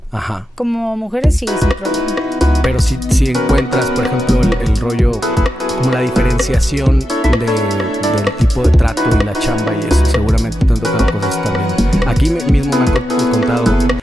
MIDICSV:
0, 0, Header, 1, 5, 480
1, 0, Start_track
1, 0, Key_signature, 4, "minor"
1, 0, Tempo, 468750
1, 1268, Time_signature, 4, 2, 24, 8
1, 14334, End_track
2, 0, Start_track
2, 0, Title_t, "Ambient pad"
2, 0, Program_c, 0, 92
2, 1269, Note_on_c, 0, 59, 79
2, 1453, Note_on_c, 0, 75, 95
2, 2150, Note_on_c, 0, 78, 83
2, 3460, Note_on_c, 0, 66, 84
2, 3869, Note_off_c, 0, 78, 0
2, 3871, Note_off_c, 0, 75, 0
2, 3951, Note_on_c, 0, 73, 76
2, 5359, Note_on_c, 0, 69, 89
2, 5646, Note_off_c, 0, 73, 0
2, 5647, Note_off_c, 0, 66, 0
2, 5754, Note_on_c, 0, 76, 82
2, 6787, Note_on_c, 0, 62, 72
2, 7002, Note_on_c, 0, 73, 89
2, 7673, Note_off_c, 0, 69, 0
2, 7674, Note_off_c, 0, 59, 0
2, 8947, Note_on_c, 0, 52, 72
2, 8948, Note_off_c, 0, 62, 0
2, 8948, Note_off_c, 0, 76, 0
2, 9726, Note_off_c, 0, 73, 0
2, 9833, Note_on_c, 0, 75, 81
2, 9834, Note_on_c, 0, 78, 84
2, 10866, Note_on_c, 0, 59, 75
2, 10867, Note_off_c, 0, 52, 0
2, 11046, Note_on_c, 0, 73, 82
2, 11495, Note_off_c, 0, 75, 0
2, 12762, Note_on_c, 0, 69, 79
2, 13325, Note_off_c, 0, 73, 0
2, 13327, Note_off_c, 0, 78, 0
2, 13433, Note_on_c, 0, 76, 75
2, 14334, Note_off_c, 0, 59, 0
2, 14334, Note_off_c, 0, 69, 0
2, 14334, Note_off_c, 0, 76, 0
2, 14334, End_track
3, 0, Start_track
3, 0, Title_t, "Synth stab"
3, 0, Program_c, 1, 62
3, 1508, Note_on_c, 1, 63, 86
3, 1508, Note_on_c, 1, 64, 78
3, 1508, Note_on_c, 1, 66, 79
3, 1508, Note_on_c, 1, 71, 92
3, 1633, Note_off_c, 1, 63, 0
3, 1633, Note_off_c, 1, 64, 0
3, 1633, Note_off_c, 1, 66, 0
3, 1633, Note_off_c, 1, 71, 0
3, 1654, Note_on_c, 1, 63, 95
3, 1654, Note_on_c, 1, 64, 83
3, 1655, Note_on_c, 1, 66, 88
3, 1655, Note_on_c, 1, 71, 104
3, 1749, Note_off_c, 1, 63, 0
3, 1749, Note_off_c, 1, 64, 0
3, 1749, Note_off_c, 1, 66, 0
3, 1750, Note_off_c, 1, 71, 0
3, 1894, Note_on_c, 1, 63, 82
3, 1895, Note_on_c, 1, 64, 71
3, 1895, Note_on_c, 1, 66, 68
3, 1895, Note_on_c, 1, 71, 88
3, 2445, Note_off_c, 1, 63, 0
3, 2445, Note_off_c, 1, 66, 0
3, 2445, Note_off_c, 1, 71, 0
3, 2446, Note_off_c, 1, 64, 0
3, 2467, Note_on_c, 1, 63, 77
3, 2467, Note_on_c, 1, 64, 69
3, 2467, Note_on_c, 1, 66, 73
3, 2468, Note_on_c, 1, 71, 86
3, 2672, Note_off_c, 1, 63, 0
3, 2672, Note_off_c, 1, 64, 0
3, 2672, Note_off_c, 1, 66, 0
3, 2672, Note_off_c, 1, 71, 0
3, 3427, Note_on_c, 1, 66, 75
3, 3428, Note_on_c, 1, 61, 82
3, 3428, Note_on_c, 1, 70, 75
3, 3428, Note_on_c, 1, 71, 92
3, 3553, Note_off_c, 1, 61, 0
3, 3553, Note_off_c, 1, 66, 0
3, 3553, Note_off_c, 1, 70, 0
3, 3553, Note_off_c, 1, 71, 0
3, 3574, Note_on_c, 1, 61, 80
3, 3574, Note_on_c, 1, 66, 70
3, 3574, Note_on_c, 1, 70, 72
3, 3574, Note_on_c, 1, 71, 89
3, 3669, Note_off_c, 1, 61, 0
3, 3669, Note_off_c, 1, 66, 0
3, 3669, Note_off_c, 1, 70, 0
3, 3669, Note_off_c, 1, 71, 0
3, 3814, Note_on_c, 1, 61, 83
3, 3814, Note_on_c, 1, 66, 81
3, 3814, Note_on_c, 1, 70, 78
3, 3814, Note_on_c, 1, 71, 93
3, 4856, Note_off_c, 1, 61, 0
3, 4856, Note_off_c, 1, 66, 0
3, 4856, Note_off_c, 1, 70, 0
3, 4856, Note_off_c, 1, 71, 0
3, 5348, Note_on_c, 1, 64, 85
3, 5348, Note_on_c, 1, 68, 81
3, 5348, Note_on_c, 1, 69, 77
3, 5348, Note_on_c, 1, 71, 100
3, 5473, Note_off_c, 1, 64, 0
3, 5473, Note_off_c, 1, 68, 0
3, 5473, Note_off_c, 1, 69, 0
3, 5473, Note_off_c, 1, 71, 0
3, 5494, Note_on_c, 1, 64, 97
3, 5494, Note_on_c, 1, 68, 89
3, 5494, Note_on_c, 1, 69, 89
3, 5494, Note_on_c, 1, 71, 100
3, 5589, Note_off_c, 1, 64, 0
3, 5589, Note_off_c, 1, 68, 0
3, 5589, Note_off_c, 1, 69, 0
3, 5589, Note_off_c, 1, 71, 0
3, 5735, Note_on_c, 1, 69, 75
3, 5735, Note_on_c, 1, 71, 86
3, 5736, Note_on_c, 1, 64, 75
3, 5736, Note_on_c, 1, 68, 72
3, 6286, Note_off_c, 1, 64, 0
3, 6286, Note_off_c, 1, 68, 0
3, 6286, Note_off_c, 1, 69, 0
3, 6286, Note_off_c, 1, 71, 0
3, 6308, Note_on_c, 1, 64, 80
3, 6308, Note_on_c, 1, 68, 70
3, 6308, Note_on_c, 1, 69, 71
3, 6308, Note_on_c, 1, 71, 91
3, 6512, Note_off_c, 1, 68, 0
3, 6512, Note_off_c, 1, 69, 0
3, 6513, Note_off_c, 1, 64, 0
3, 6513, Note_off_c, 1, 71, 0
3, 7268, Note_on_c, 1, 62, 82
3, 7268, Note_on_c, 1, 64, 74
3, 7268, Note_on_c, 1, 69, 76
3, 7268, Note_on_c, 1, 73, 92
3, 7393, Note_off_c, 1, 62, 0
3, 7393, Note_off_c, 1, 64, 0
3, 7393, Note_off_c, 1, 69, 0
3, 7393, Note_off_c, 1, 73, 0
3, 7416, Note_on_c, 1, 62, 79
3, 7416, Note_on_c, 1, 64, 73
3, 7416, Note_on_c, 1, 69, 73
3, 7416, Note_on_c, 1, 76, 88
3, 7510, Note_off_c, 1, 62, 0
3, 7510, Note_off_c, 1, 64, 0
3, 7510, Note_off_c, 1, 69, 0
3, 7510, Note_off_c, 1, 76, 0
3, 7654, Note_on_c, 1, 64, 75
3, 7655, Note_on_c, 1, 62, 84
3, 7655, Note_on_c, 1, 69, 82
3, 7655, Note_on_c, 1, 73, 93
3, 8209, Note_off_c, 1, 62, 0
3, 8209, Note_off_c, 1, 64, 0
3, 8209, Note_off_c, 1, 69, 0
3, 8209, Note_off_c, 1, 73, 0
3, 8228, Note_on_c, 1, 62, 87
3, 8228, Note_on_c, 1, 69, 79
3, 8228, Note_on_c, 1, 74, 95
3, 8229, Note_on_c, 1, 64, 82
3, 8376, Note_off_c, 1, 62, 0
3, 8376, Note_off_c, 1, 64, 0
3, 8376, Note_off_c, 1, 69, 0
3, 8376, Note_off_c, 1, 74, 0
3, 9186, Note_on_c, 1, 63, 89
3, 9186, Note_on_c, 1, 64, 79
3, 9186, Note_on_c, 1, 66, 77
3, 9186, Note_on_c, 1, 71, 97
3, 9312, Note_off_c, 1, 63, 0
3, 9312, Note_off_c, 1, 64, 0
3, 9312, Note_off_c, 1, 66, 0
3, 9312, Note_off_c, 1, 71, 0
3, 9334, Note_on_c, 1, 63, 91
3, 9334, Note_on_c, 1, 64, 83
3, 9334, Note_on_c, 1, 66, 86
3, 9334, Note_on_c, 1, 71, 101
3, 9429, Note_off_c, 1, 63, 0
3, 9429, Note_off_c, 1, 64, 0
3, 9429, Note_off_c, 1, 66, 0
3, 9429, Note_off_c, 1, 71, 0
3, 9574, Note_on_c, 1, 63, 80
3, 9574, Note_on_c, 1, 64, 70
3, 9574, Note_on_c, 1, 66, 72
3, 9574, Note_on_c, 1, 71, 90
3, 10125, Note_off_c, 1, 63, 0
3, 10125, Note_off_c, 1, 64, 0
3, 10125, Note_off_c, 1, 66, 0
3, 10125, Note_off_c, 1, 71, 0
3, 10147, Note_on_c, 1, 63, 80
3, 10147, Note_on_c, 1, 64, 73
3, 10148, Note_on_c, 1, 66, 70
3, 10148, Note_on_c, 1, 71, 88
3, 10352, Note_off_c, 1, 63, 0
3, 10352, Note_off_c, 1, 64, 0
3, 10352, Note_off_c, 1, 66, 0
3, 10352, Note_off_c, 1, 71, 0
3, 11107, Note_on_c, 1, 61, 80
3, 11107, Note_on_c, 1, 70, 77
3, 11108, Note_on_c, 1, 66, 73
3, 11108, Note_on_c, 1, 71, 90
3, 11232, Note_off_c, 1, 61, 0
3, 11232, Note_off_c, 1, 70, 0
3, 11233, Note_off_c, 1, 66, 0
3, 11233, Note_off_c, 1, 71, 0
3, 11254, Note_on_c, 1, 61, 79
3, 11254, Note_on_c, 1, 66, 71
3, 11254, Note_on_c, 1, 70, 75
3, 11254, Note_on_c, 1, 71, 86
3, 11349, Note_off_c, 1, 61, 0
3, 11349, Note_off_c, 1, 66, 0
3, 11349, Note_off_c, 1, 70, 0
3, 11349, Note_off_c, 1, 71, 0
3, 11494, Note_on_c, 1, 61, 86
3, 11494, Note_on_c, 1, 66, 80
3, 11494, Note_on_c, 1, 70, 79
3, 11494, Note_on_c, 1, 71, 97
3, 12536, Note_off_c, 1, 66, 0
3, 12536, Note_off_c, 1, 70, 0
3, 12536, Note_off_c, 1, 71, 0
3, 12537, Note_off_c, 1, 61, 0
3, 13028, Note_on_c, 1, 64, 91
3, 13028, Note_on_c, 1, 69, 80
3, 13029, Note_on_c, 1, 68, 79
3, 13029, Note_on_c, 1, 71, 96
3, 13153, Note_off_c, 1, 64, 0
3, 13153, Note_off_c, 1, 68, 0
3, 13153, Note_off_c, 1, 69, 0
3, 13153, Note_off_c, 1, 71, 0
3, 13175, Note_on_c, 1, 64, 90
3, 13175, Note_on_c, 1, 69, 90
3, 13175, Note_on_c, 1, 71, 102
3, 13176, Note_on_c, 1, 68, 90
3, 13270, Note_off_c, 1, 64, 0
3, 13270, Note_off_c, 1, 68, 0
3, 13270, Note_off_c, 1, 69, 0
3, 13270, Note_off_c, 1, 71, 0
3, 13415, Note_on_c, 1, 64, 76
3, 13415, Note_on_c, 1, 68, 73
3, 13415, Note_on_c, 1, 69, 73
3, 13415, Note_on_c, 1, 71, 89
3, 13966, Note_off_c, 1, 64, 0
3, 13966, Note_off_c, 1, 68, 0
3, 13966, Note_off_c, 1, 69, 0
3, 13966, Note_off_c, 1, 71, 0
3, 13988, Note_on_c, 1, 64, 76
3, 13988, Note_on_c, 1, 68, 71
3, 13988, Note_on_c, 1, 71, 85
3, 13989, Note_on_c, 1, 69, 75
3, 14192, Note_off_c, 1, 64, 0
3, 14193, Note_off_c, 1, 68, 0
3, 14193, Note_off_c, 1, 69, 0
3, 14193, Note_off_c, 1, 71, 0
3, 14334, End_track
4, 0, Start_track
4, 0, Title_t, "FM bass"
4, 0, Program_c, 2, 39
4, 1267, Note_on_c, 2, 37, 94
4, 1392, Note_off_c, 2, 37, 0
4, 1654, Note_on_c, 2, 37, 78
4, 1733, Note_off_c, 2, 37, 0
4, 2467, Note_on_c, 2, 37, 100
4, 2946, Note_on_c, 2, 32, 98
4, 2961, Note_off_c, 2, 37, 0
4, 3159, Note_off_c, 2, 32, 0
4, 3186, Note_on_c, 2, 32, 97
4, 3312, Note_off_c, 2, 32, 0
4, 3574, Note_on_c, 2, 32, 83
4, 3653, Note_off_c, 2, 32, 0
4, 4388, Note_on_c, 2, 30, 99
4, 4512, Note_off_c, 2, 30, 0
4, 4535, Note_on_c, 2, 27, 101
4, 4846, Note_off_c, 2, 27, 0
4, 5108, Note_on_c, 2, 30, 97
4, 5233, Note_off_c, 2, 30, 0
4, 5495, Note_on_c, 2, 30, 80
4, 5574, Note_off_c, 2, 30, 0
4, 6309, Note_on_c, 2, 30, 101
4, 6788, Note_on_c, 2, 35, 99
4, 6804, Note_off_c, 2, 30, 0
4, 7000, Note_off_c, 2, 35, 0
4, 7028, Note_on_c, 2, 35, 94
4, 7152, Note_off_c, 2, 35, 0
4, 7414, Note_on_c, 2, 35, 84
4, 7493, Note_off_c, 2, 35, 0
4, 8853, Note_on_c, 2, 38, 85
4, 8933, Note_off_c, 2, 38, 0
4, 8946, Note_on_c, 2, 37, 99
4, 9072, Note_off_c, 2, 37, 0
4, 9333, Note_on_c, 2, 37, 79
4, 9413, Note_off_c, 2, 37, 0
4, 10146, Note_on_c, 2, 37, 104
4, 10626, Note_on_c, 2, 32, 96
4, 10642, Note_off_c, 2, 37, 0
4, 10839, Note_off_c, 2, 32, 0
4, 10866, Note_on_c, 2, 32, 94
4, 10992, Note_off_c, 2, 32, 0
4, 11255, Note_on_c, 2, 32, 80
4, 11334, Note_off_c, 2, 32, 0
4, 12067, Note_on_c, 2, 30, 102
4, 12192, Note_off_c, 2, 30, 0
4, 12214, Note_on_c, 2, 27, 97
4, 12525, Note_off_c, 2, 27, 0
4, 12787, Note_on_c, 2, 30, 96
4, 12912, Note_off_c, 2, 30, 0
4, 13174, Note_on_c, 2, 30, 77
4, 13254, Note_off_c, 2, 30, 0
4, 13988, Note_on_c, 2, 30, 105
4, 14334, Note_off_c, 2, 30, 0
4, 14334, End_track
5, 0, Start_track
5, 0, Title_t, "Drums"
5, 1267, Note_on_c, 9, 36, 111
5, 1370, Note_off_c, 9, 36, 0
5, 1414, Note_on_c, 9, 42, 47
5, 1506, Note_on_c, 9, 46, 105
5, 1516, Note_off_c, 9, 42, 0
5, 1609, Note_off_c, 9, 46, 0
5, 1653, Note_on_c, 9, 42, 61
5, 1654, Note_on_c, 9, 36, 59
5, 1746, Note_on_c, 9, 37, 115
5, 1755, Note_off_c, 9, 42, 0
5, 1757, Note_off_c, 9, 36, 0
5, 1849, Note_off_c, 9, 37, 0
5, 1894, Note_on_c, 9, 46, 57
5, 1986, Note_off_c, 9, 46, 0
5, 1986, Note_on_c, 9, 46, 98
5, 2089, Note_off_c, 9, 46, 0
5, 2133, Note_on_c, 9, 42, 66
5, 2225, Note_on_c, 9, 37, 67
5, 2235, Note_off_c, 9, 42, 0
5, 2328, Note_off_c, 9, 37, 0
5, 2374, Note_on_c, 9, 42, 34
5, 2467, Note_on_c, 9, 46, 96
5, 2476, Note_off_c, 9, 42, 0
5, 2569, Note_off_c, 9, 46, 0
5, 2613, Note_on_c, 9, 42, 63
5, 2706, Note_on_c, 9, 37, 116
5, 2715, Note_off_c, 9, 42, 0
5, 2808, Note_off_c, 9, 37, 0
5, 2854, Note_on_c, 9, 36, 102
5, 2854, Note_on_c, 9, 37, 30
5, 2854, Note_on_c, 9, 42, 50
5, 2946, Note_on_c, 9, 46, 105
5, 2956, Note_off_c, 9, 36, 0
5, 2956, Note_off_c, 9, 37, 0
5, 2956, Note_off_c, 9, 42, 0
5, 3048, Note_off_c, 9, 46, 0
5, 3093, Note_on_c, 9, 42, 60
5, 3187, Note_on_c, 9, 36, 113
5, 3196, Note_off_c, 9, 42, 0
5, 3289, Note_off_c, 9, 36, 0
5, 3333, Note_on_c, 9, 42, 44
5, 3425, Note_on_c, 9, 46, 100
5, 3436, Note_off_c, 9, 42, 0
5, 3528, Note_off_c, 9, 46, 0
5, 3574, Note_on_c, 9, 37, 30
5, 3574, Note_on_c, 9, 42, 57
5, 3666, Note_off_c, 9, 37, 0
5, 3666, Note_on_c, 9, 37, 119
5, 3676, Note_off_c, 9, 42, 0
5, 3768, Note_off_c, 9, 37, 0
5, 3815, Note_on_c, 9, 46, 60
5, 3908, Note_off_c, 9, 46, 0
5, 3908, Note_on_c, 9, 46, 94
5, 4010, Note_off_c, 9, 46, 0
5, 4055, Note_on_c, 9, 42, 61
5, 4149, Note_on_c, 9, 37, 66
5, 4157, Note_off_c, 9, 42, 0
5, 4251, Note_off_c, 9, 37, 0
5, 4296, Note_on_c, 9, 42, 33
5, 4389, Note_on_c, 9, 46, 91
5, 4398, Note_off_c, 9, 42, 0
5, 4491, Note_off_c, 9, 46, 0
5, 4536, Note_on_c, 9, 42, 60
5, 4628, Note_on_c, 9, 37, 120
5, 4638, Note_off_c, 9, 42, 0
5, 4731, Note_off_c, 9, 37, 0
5, 4775, Note_on_c, 9, 36, 102
5, 4776, Note_on_c, 9, 37, 31
5, 4776, Note_on_c, 9, 42, 48
5, 4869, Note_on_c, 9, 46, 107
5, 4877, Note_off_c, 9, 36, 0
5, 4878, Note_off_c, 9, 37, 0
5, 4878, Note_off_c, 9, 42, 0
5, 4972, Note_off_c, 9, 46, 0
5, 5016, Note_on_c, 9, 42, 59
5, 5108, Note_on_c, 9, 36, 111
5, 5119, Note_off_c, 9, 42, 0
5, 5211, Note_off_c, 9, 36, 0
5, 5256, Note_on_c, 9, 42, 45
5, 5350, Note_on_c, 9, 46, 99
5, 5358, Note_off_c, 9, 42, 0
5, 5453, Note_off_c, 9, 46, 0
5, 5495, Note_on_c, 9, 36, 62
5, 5497, Note_on_c, 9, 42, 54
5, 5588, Note_on_c, 9, 37, 122
5, 5598, Note_off_c, 9, 36, 0
5, 5599, Note_off_c, 9, 42, 0
5, 5691, Note_off_c, 9, 37, 0
5, 5736, Note_on_c, 9, 46, 56
5, 5827, Note_off_c, 9, 46, 0
5, 5827, Note_on_c, 9, 46, 96
5, 5930, Note_off_c, 9, 46, 0
5, 5974, Note_on_c, 9, 42, 61
5, 6068, Note_on_c, 9, 37, 64
5, 6076, Note_off_c, 9, 42, 0
5, 6170, Note_off_c, 9, 37, 0
5, 6215, Note_on_c, 9, 42, 32
5, 6306, Note_on_c, 9, 46, 92
5, 6317, Note_off_c, 9, 42, 0
5, 6409, Note_off_c, 9, 46, 0
5, 6455, Note_on_c, 9, 42, 62
5, 6548, Note_on_c, 9, 37, 118
5, 6557, Note_off_c, 9, 42, 0
5, 6650, Note_off_c, 9, 37, 0
5, 6695, Note_on_c, 9, 36, 104
5, 6695, Note_on_c, 9, 37, 30
5, 6695, Note_on_c, 9, 42, 49
5, 6787, Note_on_c, 9, 46, 103
5, 6797, Note_off_c, 9, 36, 0
5, 6798, Note_off_c, 9, 37, 0
5, 6798, Note_off_c, 9, 42, 0
5, 6890, Note_off_c, 9, 46, 0
5, 6935, Note_on_c, 9, 42, 56
5, 7028, Note_on_c, 9, 36, 118
5, 7037, Note_off_c, 9, 42, 0
5, 7130, Note_off_c, 9, 36, 0
5, 7174, Note_on_c, 9, 42, 44
5, 7266, Note_on_c, 9, 46, 95
5, 7277, Note_off_c, 9, 42, 0
5, 7369, Note_off_c, 9, 46, 0
5, 7414, Note_on_c, 9, 37, 28
5, 7414, Note_on_c, 9, 42, 60
5, 7507, Note_off_c, 9, 37, 0
5, 7507, Note_on_c, 9, 37, 116
5, 7516, Note_off_c, 9, 42, 0
5, 7609, Note_off_c, 9, 37, 0
5, 7654, Note_on_c, 9, 46, 55
5, 7748, Note_off_c, 9, 46, 0
5, 7748, Note_on_c, 9, 46, 88
5, 7850, Note_off_c, 9, 46, 0
5, 7893, Note_on_c, 9, 42, 63
5, 7986, Note_on_c, 9, 37, 63
5, 7995, Note_off_c, 9, 42, 0
5, 8088, Note_off_c, 9, 37, 0
5, 8133, Note_on_c, 9, 42, 32
5, 8226, Note_on_c, 9, 46, 94
5, 8235, Note_off_c, 9, 42, 0
5, 8328, Note_off_c, 9, 46, 0
5, 8373, Note_on_c, 9, 42, 62
5, 8466, Note_on_c, 9, 37, 115
5, 8475, Note_off_c, 9, 42, 0
5, 8568, Note_off_c, 9, 37, 0
5, 8612, Note_on_c, 9, 37, 29
5, 8612, Note_on_c, 9, 42, 47
5, 8613, Note_on_c, 9, 36, 105
5, 8705, Note_on_c, 9, 46, 100
5, 8715, Note_off_c, 9, 37, 0
5, 8715, Note_off_c, 9, 42, 0
5, 8716, Note_off_c, 9, 36, 0
5, 8807, Note_off_c, 9, 46, 0
5, 8851, Note_on_c, 9, 42, 59
5, 8946, Note_on_c, 9, 36, 110
5, 8953, Note_off_c, 9, 42, 0
5, 9048, Note_off_c, 9, 36, 0
5, 9092, Note_on_c, 9, 42, 48
5, 9186, Note_on_c, 9, 46, 95
5, 9195, Note_off_c, 9, 42, 0
5, 9288, Note_off_c, 9, 46, 0
5, 9332, Note_on_c, 9, 42, 61
5, 9333, Note_on_c, 9, 36, 59
5, 9424, Note_on_c, 9, 37, 113
5, 9435, Note_off_c, 9, 42, 0
5, 9436, Note_off_c, 9, 36, 0
5, 9527, Note_off_c, 9, 37, 0
5, 9572, Note_on_c, 9, 46, 54
5, 9666, Note_off_c, 9, 46, 0
5, 9666, Note_on_c, 9, 46, 92
5, 9768, Note_off_c, 9, 46, 0
5, 9813, Note_on_c, 9, 42, 64
5, 9906, Note_on_c, 9, 37, 59
5, 9916, Note_off_c, 9, 42, 0
5, 10008, Note_off_c, 9, 37, 0
5, 10053, Note_on_c, 9, 42, 33
5, 10145, Note_on_c, 9, 46, 92
5, 10155, Note_off_c, 9, 42, 0
5, 10248, Note_off_c, 9, 46, 0
5, 10292, Note_on_c, 9, 42, 66
5, 10386, Note_on_c, 9, 37, 115
5, 10395, Note_off_c, 9, 42, 0
5, 10489, Note_off_c, 9, 37, 0
5, 10533, Note_on_c, 9, 36, 101
5, 10534, Note_on_c, 9, 37, 28
5, 10534, Note_on_c, 9, 42, 53
5, 10627, Note_on_c, 9, 46, 99
5, 10636, Note_off_c, 9, 36, 0
5, 10636, Note_off_c, 9, 37, 0
5, 10636, Note_off_c, 9, 42, 0
5, 10729, Note_off_c, 9, 46, 0
5, 10774, Note_on_c, 9, 42, 58
5, 10866, Note_on_c, 9, 36, 106
5, 10876, Note_off_c, 9, 42, 0
5, 10969, Note_off_c, 9, 36, 0
5, 11014, Note_on_c, 9, 42, 50
5, 11107, Note_on_c, 9, 46, 99
5, 11117, Note_off_c, 9, 42, 0
5, 11210, Note_off_c, 9, 46, 0
5, 11255, Note_on_c, 9, 37, 27
5, 11255, Note_on_c, 9, 42, 63
5, 11347, Note_off_c, 9, 37, 0
5, 11347, Note_on_c, 9, 37, 107
5, 11357, Note_off_c, 9, 42, 0
5, 11449, Note_off_c, 9, 37, 0
5, 11494, Note_on_c, 9, 46, 55
5, 11588, Note_off_c, 9, 46, 0
5, 11588, Note_on_c, 9, 46, 99
5, 11690, Note_off_c, 9, 46, 0
5, 11734, Note_on_c, 9, 42, 64
5, 11827, Note_on_c, 9, 37, 58
5, 11836, Note_off_c, 9, 42, 0
5, 11929, Note_off_c, 9, 37, 0
5, 11974, Note_on_c, 9, 42, 36
5, 12067, Note_on_c, 9, 46, 94
5, 12077, Note_off_c, 9, 42, 0
5, 12169, Note_off_c, 9, 46, 0
5, 12213, Note_on_c, 9, 42, 67
5, 12307, Note_on_c, 9, 37, 107
5, 12316, Note_off_c, 9, 42, 0
5, 12409, Note_off_c, 9, 37, 0
5, 12454, Note_on_c, 9, 36, 102
5, 12454, Note_on_c, 9, 37, 29
5, 12454, Note_on_c, 9, 42, 52
5, 12546, Note_on_c, 9, 46, 109
5, 12556, Note_off_c, 9, 37, 0
5, 12556, Note_off_c, 9, 42, 0
5, 12557, Note_off_c, 9, 36, 0
5, 12648, Note_off_c, 9, 46, 0
5, 12694, Note_on_c, 9, 42, 62
5, 12788, Note_on_c, 9, 36, 106
5, 12796, Note_off_c, 9, 42, 0
5, 12890, Note_off_c, 9, 36, 0
5, 12935, Note_on_c, 9, 42, 49
5, 13028, Note_on_c, 9, 46, 106
5, 13037, Note_off_c, 9, 42, 0
5, 13130, Note_off_c, 9, 46, 0
5, 13174, Note_on_c, 9, 42, 62
5, 13175, Note_on_c, 9, 36, 58
5, 13267, Note_on_c, 9, 37, 115
5, 13277, Note_off_c, 9, 36, 0
5, 13277, Note_off_c, 9, 42, 0
5, 13370, Note_off_c, 9, 37, 0
5, 13414, Note_on_c, 9, 46, 57
5, 13507, Note_off_c, 9, 46, 0
5, 13507, Note_on_c, 9, 46, 102
5, 13609, Note_off_c, 9, 46, 0
5, 13655, Note_on_c, 9, 42, 66
5, 13748, Note_on_c, 9, 37, 61
5, 13757, Note_off_c, 9, 42, 0
5, 13851, Note_off_c, 9, 37, 0
5, 13895, Note_on_c, 9, 42, 36
5, 13987, Note_on_c, 9, 46, 99
5, 13998, Note_off_c, 9, 42, 0
5, 14090, Note_off_c, 9, 46, 0
5, 14135, Note_on_c, 9, 42, 67
5, 14228, Note_on_c, 9, 37, 109
5, 14237, Note_off_c, 9, 42, 0
5, 14330, Note_off_c, 9, 37, 0
5, 14334, End_track
0, 0, End_of_file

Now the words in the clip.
Ajá. Como mujeres sí, sin problema. Pero si, si encuentras, por ejemplo, el rollo como la diferenciación de, del tipo de trato y la chamba y eso. Seguramente te han tocado cosas también. Aquí mismo me han contado,